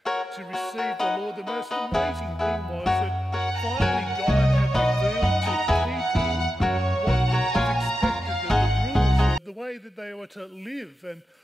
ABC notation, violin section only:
X:1
M:2/4
L:1/8
Q:1/4=128
K:F#
V:1 name="Violin section"
z4 | z4 | z4 | z2 f a |
g f d c | d2 f a | g f2 f | c2 f a |
g a2 e | f2 f a |]